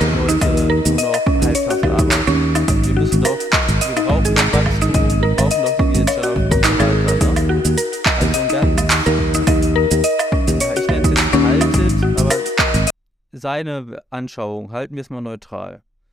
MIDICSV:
0, 0, Header, 1, 4, 480
1, 0, Start_track
1, 0, Key_signature, -6, "minor"
1, 0, Tempo, 566038
1, 354, Time_signature, 4, 2, 24, 8
1, 10943, End_track
2, 0, Start_track
2, 0, Title_t, "Synth pluck"
2, 0, Program_c, 0, 84
2, 4, Note_on_c, 0, 70, 80
2, 232, Note_off_c, 0, 70, 0
2, 242, Note_on_c, 0, 63, 107
2, 341, Note_off_c, 0, 63, 0
2, 350, Note_on_c, 0, 75, 79
2, 581, Note_off_c, 0, 75, 0
2, 591, Note_on_c, 0, 70, 97
2, 717, Note_off_c, 0, 70, 0
2, 833, Note_on_c, 0, 75, 85
2, 1062, Note_off_c, 0, 75, 0
2, 1072, Note_on_c, 0, 61, 81
2, 1302, Note_off_c, 0, 61, 0
2, 1314, Note_on_c, 0, 73, 86
2, 1438, Note_off_c, 0, 73, 0
2, 1446, Note_on_c, 0, 66, 82
2, 1548, Note_off_c, 0, 66, 0
2, 1685, Note_on_c, 0, 63, 76
2, 1912, Note_off_c, 0, 63, 0
2, 1928, Note_on_c, 0, 61, 104
2, 2153, Note_off_c, 0, 61, 0
2, 2167, Note_on_c, 0, 63, 72
2, 2264, Note_off_c, 0, 63, 0
2, 2274, Note_on_c, 0, 63, 82
2, 2503, Note_off_c, 0, 63, 0
2, 2515, Note_on_c, 0, 66, 78
2, 2743, Note_off_c, 0, 66, 0
2, 2756, Note_on_c, 0, 70, 87
2, 2830, Note_off_c, 0, 70, 0
2, 2992, Note_on_c, 0, 75, 98
2, 3222, Note_off_c, 0, 75, 0
2, 3233, Note_on_c, 0, 75, 83
2, 3351, Note_off_c, 0, 75, 0
2, 3363, Note_on_c, 0, 63, 84
2, 3426, Note_off_c, 0, 63, 0
2, 3604, Note_on_c, 0, 68, 79
2, 3666, Note_off_c, 0, 68, 0
2, 3844, Note_on_c, 0, 70, 79
2, 4071, Note_off_c, 0, 70, 0
2, 4085, Note_on_c, 0, 63, 106
2, 4183, Note_off_c, 0, 63, 0
2, 4193, Note_on_c, 0, 75, 80
2, 4422, Note_off_c, 0, 75, 0
2, 4433, Note_on_c, 0, 70, 97
2, 4558, Note_off_c, 0, 70, 0
2, 4674, Note_on_c, 0, 75, 83
2, 4903, Note_off_c, 0, 75, 0
2, 4911, Note_on_c, 0, 61, 78
2, 5142, Note_off_c, 0, 61, 0
2, 5153, Note_on_c, 0, 73, 86
2, 5278, Note_off_c, 0, 73, 0
2, 5286, Note_on_c, 0, 66, 83
2, 5389, Note_off_c, 0, 66, 0
2, 5524, Note_on_c, 0, 70, 96
2, 5628, Note_off_c, 0, 70, 0
2, 5633, Note_on_c, 0, 63, 103
2, 5752, Note_off_c, 0, 63, 0
2, 5766, Note_on_c, 0, 68, 74
2, 5863, Note_off_c, 0, 68, 0
2, 6007, Note_on_c, 0, 70, 75
2, 6109, Note_off_c, 0, 70, 0
2, 6115, Note_on_c, 0, 63, 86
2, 6344, Note_off_c, 0, 63, 0
2, 6354, Note_on_c, 0, 66, 80
2, 6583, Note_off_c, 0, 66, 0
2, 6594, Note_on_c, 0, 70, 83
2, 6668, Note_off_c, 0, 70, 0
2, 6832, Note_on_c, 0, 75, 100
2, 7062, Note_off_c, 0, 75, 0
2, 7073, Note_on_c, 0, 75, 85
2, 7192, Note_off_c, 0, 75, 0
2, 7207, Note_on_c, 0, 63, 80
2, 7268, Note_off_c, 0, 63, 0
2, 7446, Note_on_c, 0, 63, 71
2, 7672, Note_off_c, 0, 63, 0
2, 7684, Note_on_c, 0, 70, 80
2, 7911, Note_off_c, 0, 70, 0
2, 7926, Note_on_c, 0, 63, 99
2, 8023, Note_off_c, 0, 63, 0
2, 8034, Note_on_c, 0, 75, 77
2, 8263, Note_off_c, 0, 75, 0
2, 8273, Note_on_c, 0, 70, 99
2, 8398, Note_off_c, 0, 70, 0
2, 8514, Note_on_c, 0, 75, 84
2, 8743, Note_off_c, 0, 75, 0
2, 8757, Note_on_c, 0, 61, 75
2, 8984, Note_off_c, 0, 61, 0
2, 8997, Note_on_c, 0, 73, 87
2, 9120, Note_off_c, 0, 73, 0
2, 9129, Note_on_c, 0, 66, 82
2, 9230, Note_off_c, 0, 66, 0
2, 9369, Note_on_c, 0, 63, 74
2, 9594, Note_off_c, 0, 63, 0
2, 9608, Note_on_c, 0, 61, 107
2, 9833, Note_off_c, 0, 61, 0
2, 9848, Note_on_c, 0, 63, 81
2, 9944, Note_off_c, 0, 63, 0
2, 9956, Note_on_c, 0, 63, 82
2, 10184, Note_off_c, 0, 63, 0
2, 10197, Note_on_c, 0, 66, 75
2, 10424, Note_off_c, 0, 66, 0
2, 10437, Note_on_c, 0, 70, 88
2, 10510, Note_off_c, 0, 70, 0
2, 10677, Note_on_c, 0, 75, 102
2, 10904, Note_off_c, 0, 75, 0
2, 10943, End_track
3, 0, Start_track
3, 0, Title_t, "Fretless electric bass"
3, 0, Program_c, 1, 35
3, 6, Note_on_c, 1, 39, 103
3, 306, Note_off_c, 1, 39, 0
3, 354, Note_on_c, 1, 39, 89
3, 667, Note_off_c, 1, 39, 0
3, 725, Note_on_c, 1, 39, 91
3, 804, Note_off_c, 1, 39, 0
3, 1205, Note_on_c, 1, 39, 95
3, 1284, Note_off_c, 1, 39, 0
3, 1554, Note_on_c, 1, 39, 82
3, 1867, Note_off_c, 1, 39, 0
3, 1928, Note_on_c, 1, 39, 103
3, 2227, Note_off_c, 1, 39, 0
3, 2274, Note_on_c, 1, 32, 88
3, 2587, Note_off_c, 1, 32, 0
3, 2646, Note_on_c, 1, 32, 86
3, 2724, Note_off_c, 1, 32, 0
3, 3124, Note_on_c, 1, 32, 94
3, 3203, Note_off_c, 1, 32, 0
3, 3473, Note_on_c, 1, 32, 78
3, 3787, Note_off_c, 1, 32, 0
3, 3844, Note_on_c, 1, 32, 105
3, 4145, Note_off_c, 1, 32, 0
3, 4194, Note_on_c, 1, 32, 92
3, 4507, Note_off_c, 1, 32, 0
3, 4566, Note_on_c, 1, 32, 98
3, 4644, Note_off_c, 1, 32, 0
3, 5044, Note_on_c, 1, 32, 102
3, 5123, Note_off_c, 1, 32, 0
3, 5394, Note_on_c, 1, 32, 79
3, 5707, Note_off_c, 1, 32, 0
3, 5763, Note_on_c, 1, 32, 95
3, 6065, Note_off_c, 1, 32, 0
3, 6114, Note_on_c, 1, 39, 88
3, 6427, Note_off_c, 1, 39, 0
3, 6485, Note_on_c, 1, 39, 93
3, 6564, Note_off_c, 1, 39, 0
3, 6965, Note_on_c, 1, 39, 94
3, 7043, Note_off_c, 1, 39, 0
3, 7313, Note_on_c, 1, 39, 83
3, 7626, Note_off_c, 1, 39, 0
3, 7686, Note_on_c, 1, 39, 105
3, 7986, Note_off_c, 1, 39, 0
3, 8032, Note_on_c, 1, 39, 92
3, 8346, Note_off_c, 1, 39, 0
3, 8406, Note_on_c, 1, 39, 98
3, 8484, Note_off_c, 1, 39, 0
3, 8884, Note_on_c, 1, 39, 102
3, 8963, Note_off_c, 1, 39, 0
3, 9233, Note_on_c, 1, 39, 81
3, 9547, Note_off_c, 1, 39, 0
3, 9608, Note_on_c, 1, 39, 108
3, 9907, Note_off_c, 1, 39, 0
3, 9954, Note_on_c, 1, 32, 92
3, 10267, Note_off_c, 1, 32, 0
3, 10325, Note_on_c, 1, 32, 92
3, 10404, Note_off_c, 1, 32, 0
3, 10804, Note_on_c, 1, 32, 102
3, 10883, Note_off_c, 1, 32, 0
3, 10943, End_track
4, 0, Start_track
4, 0, Title_t, "Drums"
4, 6, Note_on_c, 9, 82, 35
4, 91, Note_off_c, 9, 82, 0
4, 113, Note_on_c, 9, 36, 62
4, 198, Note_off_c, 9, 36, 0
4, 244, Note_on_c, 9, 46, 34
4, 245, Note_on_c, 9, 82, 72
4, 329, Note_off_c, 9, 46, 0
4, 330, Note_off_c, 9, 82, 0
4, 351, Note_on_c, 9, 46, 70
4, 351, Note_on_c, 9, 77, 71
4, 353, Note_on_c, 9, 36, 117
4, 353, Note_on_c, 9, 82, 54
4, 436, Note_off_c, 9, 46, 0
4, 436, Note_off_c, 9, 77, 0
4, 437, Note_off_c, 9, 36, 0
4, 438, Note_off_c, 9, 82, 0
4, 485, Note_on_c, 9, 46, 46
4, 486, Note_on_c, 9, 82, 33
4, 570, Note_off_c, 9, 46, 0
4, 571, Note_off_c, 9, 82, 0
4, 725, Note_on_c, 9, 46, 34
4, 726, Note_on_c, 9, 82, 72
4, 810, Note_off_c, 9, 46, 0
4, 811, Note_off_c, 9, 82, 0
4, 834, Note_on_c, 9, 46, 67
4, 835, Note_on_c, 9, 82, 58
4, 919, Note_off_c, 9, 46, 0
4, 920, Note_off_c, 9, 82, 0
4, 966, Note_on_c, 9, 46, 34
4, 966, Note_on_c, 9, 77, 77
4, 967, Note_on_c, 9, 82, 36
4, 1050, Note_off_c, 9, 46, 0
4, 1050, Note_off_c, 9, 77, 0
4, 1052, Note_off_c, 9, 82, 0
4, 1074, Note_on_c, 9, 36, 116
4, 1158, Note_off_c, 9, 36, 0
4, 1205, Note_on_c, 9, 46, 41
4, 1206, Note_on_c, 9, 82, 68
4, 1289, Note_off_c, 9, 46, 0
4, 1291, Note_off_c, 9, 82, 0
4, 1313, Note_on_c, 9, 46, 76
4, 1314, Note_on_c, 9, 82, 64
4, 1398, Note_off_c, 9, 46, 0
4, 1399, Note_off_c, 9, 82, 0
4, 1445, Note_on_c, 9, 46, 31
4, 1446, Note_on_c, 9, 82, 33
4, 1530, Note_off_c, 9, 46, 0
4, 1531, Note_off_c, 9, 82, 0
4, 1553, Note_on_c, 9, 36, 62
4, 1553, Note_on_c, 9, 77, 76
4, 1638, Note_off_c, 9, 36, 0
4, 1638, Note_off_c, 9, 77, 0
4, 1685, Note_on_c, 9, 36, 108
4, 1685, Note_on_c, 9, 46, 31
4, 1686, Note_on_c, 9, 82, 73
4, 1769, Note_off_c, 9, 46, 0
4, 1770, Note_off_c, 9, 36, 0
4, 1771, Note_off_c, 9, 82, 0
4, 1793, Note_on_c, 9, 39, 80
4, 1793, Note_on_c, 9, 46, 70
4, 1795, Note_on_c, 9, 82, 59
4, 1878, Note_off_c, 9, 39, 0
4, 1878, Note_off_c, 9, 46, 0
4, 1880, Note_off_c, 9, 82, 0
4, 1926, Note_on_c, 9, 82, 34
4, 2011, Note_off_c, 9, 82, 0
4, 2164, Note_on_c, 9, 46, 34
4, 2164, Note_on_c, 9, 77, 79
4, 2165, Note_on_c, 9, 82, 65
4, 2249, Note_off_c, 9, 46, 0
4, 2249, Note_off_c, 9, 77, 0
4, 2250, Note_off_c, 9, 82, 0
4, 2273, Note_on_c, 9, 46, 69
4, 2274, Note_on_c, 9, 36, 127
4, 2275, Note_on_c, 9, 82, 60
4, 2358, Note_off_c, 9, 36, 0
4, 2358, Note_off_c, 9, 46, 0
4, 2360, Note_off_c, 9, 82, 0
4, 2405, Note_on_c, 9, 46, 44
4, 2406, Note_on_c, 9, 82, 34
4, 2489, Note_off_c, 9, 46, 0
4, 2491, Note_off_c, 9, 82, 0
4, 2645, Note_on_c, 9, 46, 31
4, 2647, Note_on_c, 9, 82, 74
4, 2730, Note_off_c, 9, 46, 0
4, 2732, Note_off_c, 9, 82, 0
4, 2755, Note_on_c, 9, 46, 64
4, 2755, Note_on_c, 9, 77, 72
4, 2757, Note_on_c, 9, 82, 58
4, 2840, Note_off_c, 9, 46, 0
4, 2840, Note_off_c, 9, 77, 0
4, 2842, Note_off_c, 9, 82, 0
4, 2886, Note_on_c, 9, 46, 32
4, 2888, Note_on_c, 9, 82, 35
4, 2971, Note_off_c, 9, 46, 0
4, 2972, Note_off_c, 9, 82, 0
4, 2993, Note_on_c, 9, 39, 78
4, 2994, Note_on_c, 9, 36, 117
4, 3078, Note_off_c, 9, 36, 0
4, 3078, Note_off_c, 9, 39, 0
4, 3124, Note_on_c, 9, 46, 41
4, 3126, Note_on_c, 9, 82, 67
4, 3209, Note_off_c, 9, 46, 0
4, 3211, Note_off_c, 9, 82, 0
4, 3233, Note_on_c, 9, 46, 71
4, 3234, Note_on_c, 9, 82, 63
4, 3318, Note_off_c, 9, 46, 0
4, 3319, Note_off_c, 9, 82, 0
4, 3363, Note_on_c, 9, 46, 29
4, 3363, Note_on_c, 9, 77, 69
4, 3365, Note_on_c, 9, 82, 36
4, 3448, Note_off_c, 9, 46, 0
4, 3448, Note_off_c, 9, 77, 0
4, 3450, Note_off_c, 9, 82, 0
4, 3473, Note_on_c, 9, 36, 112
4, 3558, Note_off_c, 9, 36, 0
4, 3603, Note_on_c, 9, 46, 33
4, 3604, Note_on_c, 9, 82, 70
4, 3688, Note_off_c, 9, 46, 0
4, 3689, Note_off_c, 9, 82, 0
4, 3711, Note_on_c, 9, 39, 86
4, 3711, Note_on_c, 9, 46, 66
4, 3712, Note_on_c, 9, 82, 60
4, 3796, Note_off_c, 9, 39, 0
4, 3796, Note_off_c, 9, 46, 0
4, 3797, Note_off_c, 9, 82, 0
4, 3844, Note_on_c, 9, 82, 36
4, 3929, Note_off_c, 9, 82, 0
4, 3951, Note_on_c, 9, 77, 67
4, 3953, Note_on_c, 9, 36, 64
4, 4036, Note_off_c, 9, 77, 0
4, 4037, Note_off_c, 9, 36, 0
4, 4083, Note_on_c, 9, 46, 31
4, 4084, Note_on_c, 9, 82, 68
4, 4168, Note_off_c, 9, 46, 0
4, 4169, Note_off_c, 9, 82, 0
4, 4190, Note_on_c, 9, 46, 65
4, 4192, Note_on_c, 9, 82, 58
4, 4193, Note_on_c, 9, 36, 125
4, 4275, Note_off_c, 9, 46, 0
4, 4277, Note_off_c, 9, 82, 0
4, 4278, Note_off_c, 9, 36, 0
4, 4323, Note_on_c, 9, 46, 43
4, 4324, Note_on_c, 9, 82, 32
4, 4407, Note_off_c, 9, 46, 0
4, 4409, Note_off_c, 9, 82, 0
4, 4564, Note_on_c, 9, 46, 32
4, 4564, Note_on_c, 9, 77, 79
4, 4565, Note_on_c, 9, 82, 74
4, 4648, Note_off_c, 9, 46, 0
4, 4648, Note_off_c, 9, 77, 0
4, 4650, Note_off_c, 9, 82, 0
4, 4670, Note_on_c, 9, 46, 61
4, 4671, Note_on_c, 9, 82, 53
4, 4755, Note_off_c, 9, 46, 0
4, 4756, Note_off_c, 9, 82, 0
4, 4802, Note_on_c, 9, 46, 28
4, 4804, Note_on_c, 9, 82, 34
4, 4887, Note_off_c, 9, 46, 0
4, 4889, Note_off_c, 9, 82, 0
4, 4913, Note_on_c, 9, 36, 118
4, 4998, Note_off_c, 9, 36, 0
4, 5042, Note_on_c, 9, 46, 44
4, 5043, Note_on_c, 9, 82, 63
4, 5126, Note_off_c, 9, 46, 0
4, 5128, Note_off_c, 9, 82, 0
4, 5150, Note_on_c, 9, 46, 68
4, 5150, Note_on_c, 9, 77, 85
4, 5152, Note_on_c, 9, 82, 64
4, 5235, Note_off_c, 9, 46, 0
4, 5235, Note_off_c, 9, 77, 0
4, 5237, Note_off_c, 9, 82, 0
4, 5284, Note_on_c, 9, 46, 28
4, 5285, Note_on_c, 9, 82, 32
4, 5368, Note_off_c, 9, 46, 0
4, 5370, Note_off_c, 9, 82, 0
4, 5393, Note_on_c, 9, 36, 65
4, 5478, Note_off_c, 9, 36, 0
4, 5525, Note_on_c, 9, 36, 109
4, 5525, Note_on_c, 9, 46, 31
4, 5526, Note_on_c, 9, 82, 71
4, 5609, Note_off_c, 9, 36, 0
4, 5610, Note_off_c, 9, 46, 0
4, 5611, Note_off_c, 9, 82, 0
4, 5631, Note_on_c, 9, 39, 80
4, 5631, Note_on_c, 9, 46, 67
4, 5633, Note_on_c, 9, 82, 61
4, 5716, Note_off_c, 9, 39, 0
4, 5716, Note_off_c, 9, 46, 0
4, 5718, Note_off_c, 9, 82, 0
4, 5764, Note_on_c, 9, 77, 80
4, 5765, Note_on_c, 9, 82, 37
4, 5848, Note_off_c, 9, 77, 0
4, 5850, Note_off_c, 9, 82, 0
4, 6004, Note_on_c, 9, 46, 28
4, 6005, Note_on_c, 9, 82, 71
4, 6089, Note_off_c, 9, 46, 0
4, 6090, Note_off_c, 9, 82, 0
4, 6113, Note_on_c, 9, 36, 121
4, 6113, Note_on_c, 9, 46, 64
4, 6114, Note_on_c, 9, 82, 57
4, 6197, Note_off_c, 9, 46, 0
4, 6198, Note_off_c, 9, 36, 0
4, 6199, Note_off_c, 9, 82, 0
4, 6244, Note_on_c, 9, 46, 41
4, 6244, Note_on_c, 9, 77, 82
4, 6246, Note_on_c, 9, 82, 33
4, 6329, Note_off_c, 9, 46, 0
4, 6329, Note_off_c, 9, 77, 0
4, 6331, Note_off_c, 9, 82, 0
4, 6486, Note_on_c, 9, 46, 30
4, 6487, Note_on_c, 9, 82, 67
4, 6570, Note_off_c, 9, 46, 0
4, 6572, Note_off_c, 9, 82, 0
4, 6594, Note_on_c, 9, 46, 65
4, 6595, Note_on_c, 9, 82, 57
4, 6678, Note_off_c, 9, 46, 0
4, 6680, Note_off_c, 9, 82, 0
4, 6725, Note_on_c, 9, 46, 32
4, 6726, Note_on_c, 9, 82, 33
4, 6810, Note_off_c, 9, 46, 0
4, 6811, Note_off_c, 9, 82, 0
4, 6832, Note_on_c, 9, 39, 69
4, 6832, Note_on_c, 9, 77, 81
4, 6833, Note_on_c, 9, 36, 112
4, 6917, Note_off_c, 9, 39, 0
4, 6917, Note_off_c, 9, 77, 0
4, 6918, Note_off_c, 9, 36, 0
4, 6962, Note_on_c, 9, 46, 42
4, 6963, Note_on_c, 9, 82, 61
4, 7047, Note_off_c, 9, 46, 0
4, 7048, Note_off_c, 9, 82, 0
4, 7070, Note_on_c, 9, 46, 71
4, 7072, Note_on_c, 9, 82, 57
4, 7155, Note_off_c, 9, 46, 0
4, 7157, Note_off_c, 9, 82, 0
4, 7203, Note_on_c, 9, 46, 28
4, 7204, Note_on_c, 9, 82, 34
4, 7288, Note_off_c, 9, 46, 0
4, 7289, Note_off_c, 9, 82, 0
4, 7313, Note_on_c, 9, 36, 109
4, 7398, Note_off_c, 9, 36, 0
4, 7443, Note_on_c, 9, 46, 32
4, 7443, Note_on_c, 9, 77, 83
4, 7444, Note_on_c, 9, 82, 70
4, 7528, Note_off_c, 9, 46, 0
4, 7528, Note_off_c, 9, 77, 0
4, 7529, Note_off_c, 9, 82, 0
4, 7551, Note_on_c, 9, 39, 77
4, 7551, Note_on_c, 9, 46, 69
4, 7552, Note_on_c, 9, 82, 58
4, 7636, Note_off_c, 9, 39, 0
4, 7636, Note_off_c, 9, 46, 0
4, 7637, Note_off_c, 9, 82, 0
4, 7682, Note_on_c, 9, 82, 37
4, 7767, Note_off_c, 9, 82, 0
4, 7793, Note_on_c, 9, 36, 59
4, 7877, Note_off_c, 9, 36, 0
4, 7920, Note_on_c, 9, 46, 32
4, 7921, Note_on_c, 9, 82, 68
4, 8005, Note_off_c, 9, 46, 0
4, 8006, Note_off_c, 9, 82, 0
4, 8031, Note_on_c, 9, 46, 68
4, 8031, Note_on_c, 9, 77, 79
4, 8032, Note_on_c, 9, 82, 54
4, 8033, Note_on_c, 9, 36, 121
4, 8116, Note_off_c, 9, 46, 0
4, 8116, Note_off_c, 9, 77, 0
4, 8117, Note_off_c, 9, 82, 0
4, 8118, Note_off_c, 9, 36, 0
4, 8162, Note_on_c, 9, 46, 44
4, 8163, Note_on_c, 9, 82, 33
4, 8246, Note_off_c, 9, 46, 0
4, 8248, Note_off_c, 9, 82, 0
4, 8403, Note_on_c, 9, 46, 33
4, 8404, Note_on_c, 9, 82, 71
4, 8488, Note_off_c, 9, 46, 0
4, 8489, Note_off_c, 9, 82, 0
4, 8512, Note_on_c, 9, 46, 71
4, 8513, Note_on_c, 9, 82, 55
4, 8597, Note_off_c, 9, 46, 0
4, 8598, Note_off_c, 9, 82, 0
4, 8644, Note_on_c, 9, 46, 32
4, 8644, Note_on_c, 9, 77, 83
4, 8646, Note_on_c, 9, 82, 34
4, 8729, Note_off_c, 9, 46, 0
4, 8729, Note_off_c, 9, 77, 0
4, 8730, Note_off_c, 9, 82, 0
4, 8753, Note_on_c, 9, 36, 102
4, 8838, Note_off_c, 9, 36, 0
4, 8883, Note_on_c, 9, 46, 42
4, 8884, Note_on_c, 9, 82, 61
4, 8968, Note_off_c, 9, 46, 0
4, 8969, Note_off_c, 9, 82, 0
4, 8992, Note_on_c, 9, 46, 71
4, 8993, Note_on_c, 9, 82, 54
4, 9077, Note_off_c, 9, 46, 0
4, 9078, Note_off_c, 9, 82, 0
4, 9125, Note_on_c, 9, 46, 29
4, 9127, Note_on_c, 9, 82, 31
4, 9210, Note_off_c, 9, 46, 0
4, 9212, Note_off_c, 9, 82, 0
4, 9232, Note_on_c, 9, 77, 80
4, 9233, Note_on_c, 9, 36, 61
4, 9317, Note_off_c, 9, 77, 0
4, 9318, Note_off_c, 9, 36, 0
4, 9364, Note_on_c, 9, 36, 104
4, 9364, Note_on_c, 9, 46, 33
4, 9365, Note_on_c, 9, 82, 64
4, 9449, Note_off_c, 9, 36, 0
4, 9449, Note_off_c, 9, 46, 0
4, 9450, Note_off_c, 9, 82, 0
4, 9473, Note_on_c, 9, 39, 79
4, 9473, Note_on_c, 9, 46, 71
4, 9474, Note_on_c, 9, 82, 56
4, 9558, Note_off_c, 9, 39, 0
4, 9558, Note_off_c, 9, 46, 0
4, 9559, Note_off_c, 9, 82, 0
4, 9606, Note_on_c, 9, 82, 35
4, 9691, Note_off_c, 9, 82, 0
4, 9844, Note_on_c, 9, 46, 32
4, 9844, Note_on_c, 9, 77, 82
4, 9846, Note_on_c, 9, 82, 63
4, 9929, Note_off_c, 9, 46, 0
4, 9929, Note_off_c, 9, 77, 0
4, 9931, Note_off_c, 9, 82, 0
4, 9954, Note_on_c, 9, 36, 121
4, 9954, Note_on_c, 9, 46, 71
4, 9955, Note_on_c, 9, 82, 54
4, 10039, Note_off_c, 9, 36, 0
4, 10039, Note_off_c, 9, 46, 0
4, 10040, Note_off_c, 9, 82, 0
4, 10085, Note_on_c, 9, 46, 44
4, 10087, Note_on_c, 9, 82, 33
4, 10170, Note_off_c, 9, 46, 0
4, 10171, Note_off_c, 9, 82, 0
4, 10325, Note_on_c, 9, 46, 33
4, 10327, Note_on_c, 9, 82, 69
4, 10410, Note_off_c, 9, 46, 0
4, 10412, Note_off_c, 9, 82, 0
4, 10434, Note_on_c, 9, 46, 69
4, 10434, Note_on_c, 9, 77, 84
4, 10435, Note_on_c, 9, 82, 49
4, 10519, Note_off_c, 9, 46, 0
4, 10519, Note_off_c, 9, 77, 0
4, 10520, Note_off_c, 9, 82, 0
4, 10564, Note_on_c, 9, 46, 35
4, 10566, Note_on_c, 9, 82, 34
4, 10649, Note_off_c, 9, 46, 0
4, 10650, Note_off_c, 9, 82, 0
4, 10674, Note_on_c, 9, 36, 103
4, 10674, Note_on_c, 9, 39, 76
4, 10759, Note_off_c, 9, 36, 0
4, 10759, Note_off_c, 9, 39, 0
4, 10805, Note_on_c, 9, 46, 48
4, 10806, Note_on_c, 9, 82, 62
4, 10890, Note_off_c, 9, 46, 0
4, 10891, Note_off_c, 9, 82, 0
4, 10913, Note_on_c, 9, 46, 76
4, 10915, Note_on_c, 9, 82, 57
4, 10943, Note_off_c, 9, 46, 0
4, 10943, Note_off_c, 9, 82, 0
4, 10943, End_track
0, 0, End_of_file